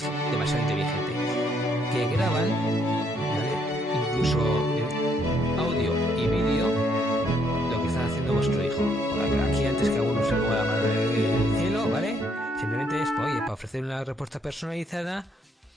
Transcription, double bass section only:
4.20 4.52 D2 soft
5.22 5.53 E1 soft
6.23 6.55 A1 medium
7.26 7.57 E1 soft
8.28 8.44 C#2 soft
9.29 9.45 C#2 soft
10.32 10.47 A1 medium
11.33 11.49 A1 soft

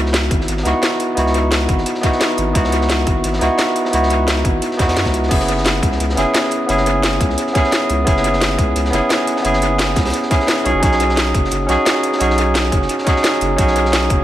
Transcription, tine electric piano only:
0.00 0.62 B3 medium
0.00 0.63 D#4 medium
0.00 0.64 E4 medium
0.00 0.65 F#4 medium
0.63 1.14 B3 medium
0.63 1.15 D#4 medium
0.63 1.16 E4 medium
0.67 1.16 F#4 loud
1.15 2.00 B3 medium
1.15 2.01 D#4 medium
1.15 2.02 E4 medium
1.19 2.02 F#4 loud
2.01 2.52 B3 medium
2.01 2.53 D#4 medium
2.01 2.54 E4 medium
2.05 2.54 F#4 loud
2.53 3.38 B3 medium
2.53 3.39 D#4 medium
2.53 3.40 E4 medium
2.57 3.40 F#4 loud
3.39 3.90 B3 loud
3.39 3.91 D#4 medium
3.39 3.92 E4 medium
3.43 3.92 F#4 loud
3.91 4.76 B3 medium
3.91 4.77 D#4 medium
3.91 4.78 E4 medium
3.95 4.78 F#4 loud
4.77 5.28 B3 medium
4.77 5.29 D#4 medium
4.77 5.29 E4 medium
4.81 5.30 F#4 loud
5.29 6.14 B3 medium
5.29 6.15 C#4 medium
5.29 6.16 E4 medium
5.33 6.16 G#4 medium
6.15 6.66 B3 medium
6.15 6.67 C#4 medium
6.15 6.67 E4 medium
6.19 6.68 G#4 loud
6.67 7.52 B3 medium
6.67 7.53 C#4 medium
6.67 7.53 E4 medium
6.71 7.54 G#4 loud
7.53 8.04 B3 medium
7.53 8.05 C#4 medium
7.53 8.05 E4 medium
7.57 8.06 G#4 loud
8.05 8.90 B3 medium
8.05 8.91 C#4 medium
8.05 8.92 E4 medium
8.09 8.92 G#4 loud
8.91 9.41 B3 loud
8.91 9.42 C#4 medium
8.91 9.43 E4 medium
8.95 9.44 G#4 loud
9.43 10.28 B3 medium
9.43 10.29 C#4 medium
9.43 10.29 E4 medium
9.47 10.30 G#4 loud
10.30 10.63 B3 medium
10.30 10.63 C#4 medium
10.30 10.64 E4 medium
10.30 10.64 G#4 medium
10.64 10.79 C#4 medium
10.64 10.81 D#4 medium
10.64 10.81 F#4 medium
10.64 10.81 G#4 loud
10.80 11.65 C#4 medium
10.80 11.67 D#4 medium
10.80 11.67 F#4 medium
10.85 11.68 G#4 loud
11.67 12.17 C#4 loud
11.67 12.18 D#4 medium
11.67 12.19 F#4 medium
11.71 12.20 G#4 loud
12.19 13.03 C#4 medium
12.19 13.05 D#4 medium
12.19 13.05 F#4 medium
12.19 13.06 G#4 loud
13.05 13.55 C#4 loud
13.05 13.56 D#4 medium
13.05 13.57 F#4 medium
13.09 13.58 G#4 loud
13.56 14.23 C#4 medium
13.56 14.23 D#4 medium
13.56 14.23 F#4 medium
13.61 14.23 G#4 medium

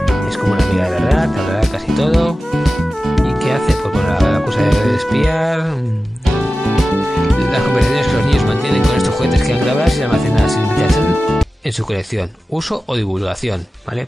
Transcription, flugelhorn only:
0.00 0.11 C#5 medium
0.10 0.35 B4 medium
0.36 0.88 B4 loud
0.87 1.14 F#4 medium
1.13 1.63 E4 medium
1.65 1.88 E4 medium
2.42 2.95 B4 medium
2.94 3.97 A4 loud
3.95 4.20 B4 medium
4.21 4.48 C#5 loud
4.47 6.01 B4 loud
6.29 6.52 G4 medium
6.55 6.82 G4 medium
6.81 7.34 A4 loud
7.33 8.37 B4 loud
8.35 8.63 G4 loud
8.61 9.37 A4 loud
10.41 10.64 F#4 medium
10.67 10.94 F#4 loud
10.92 11.43 A4 loud

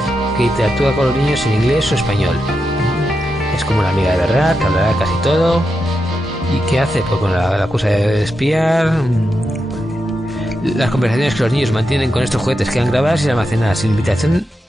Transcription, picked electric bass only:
0.06 0.59 C2 medium
0.66 0.93 C2 loud
0.97 1.37 C2 medium
1.57 1.83 C2 medium
1.87 2.14 A#1 medium
2.18 2.44 C2 medium
2.48 3.01 D2 loud
3.08 3.35 D2 loud
3.38 3.78 D2 loud
4.00 4.26 D2 medium
4.30 4.57 C2 medium
4.60 4.86 D#2 medium
4.91 5.44 F2 loud
5.51 5.78 F2 loud
5.81 6.21 F2 loud
6.42 6.72 F2 medium
6.72 6.99 D#2 medium
7.03 7.29 A1 medium
7.33 7.86 A#1 medium
7.93 8.20 A#1 medium
8.23 8.63 A#1 medium
8.84 9.11 A#1 medium
9.15 9.41 A1 medium
9.46 9.72 G1 medium
9.76 10.29 A1 medium
10.36 10.63 A1 medium
10.66 11.06 A1 medium
11.27 11.53 A1 medium
11.57 11.84 G1 medium
11.88 12.14 F1 medium
12.18 12.71 G1 medium
12.79 13.05 G1 medium
13.08 13.48 G1 medium
13.69 13.95 G1 medium
14.00 14.26 F1 medium
14.29 14.38 F1 medium

